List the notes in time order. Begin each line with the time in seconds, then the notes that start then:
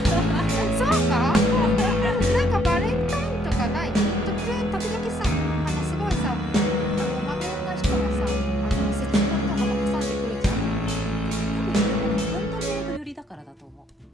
Already playing: C#5
0.03 A1 A2 E3 A3 C#4 A4, kick, closed hi-hat
0.48 E3 C#5, closed hi-hat
0.91 E2 A3, closed hi-hat
1.35 A1 E3 B4, snare, closed hi-hat
1.78 A3, closed hi-hat
2.20 F1 C#4 B4, closed hi-hat
2.64 E1 E3 G#3 B3 G#4 B4, kick, closed hi-hat
3.08 G#3 C#5, closed hi-hat
3.52 B3, kick, closed hi-hat
3.95 E3, snare, closed hi-hat
4.38 G#3 B4, closed hi-hat
4.80 B3, closed hi-hat
5.24 D#2 D#3 F#3 F#4 B4, kick, closed hi-hat
5.67 F#3 A4, closed hi-hat
6.11 B3, kick, closed hi-hat
6.54 D#3 B4, snare, closed hi-hat
6.97 F#3, closed hi-hat
7.41 B3 C#5, closed hi-hat
7.84 C#2 C#3 E3 G#3 C#4 G#4 B4 C#5, kick, closed hi-hat
8.27 G#3 C#5, closed hi-hat
8.71 C#4, kick, closed hi-hat
9.14 C#3, snare, closed hi-hat
9.57 G#3 B4, closed hi-hat
10.01 C#4, closed hi-hat
10.44 A1 A2 E3 A3 A4, kick, closed hi-hat
10.87 A3 A4, closed hi-hat
11.31 C#4, closed hi-hat
11.74 E3 B4, snare, closed hi-hat
12.18 A3, closed hi-hat
12.61 C#4 C#5, closed hi-hat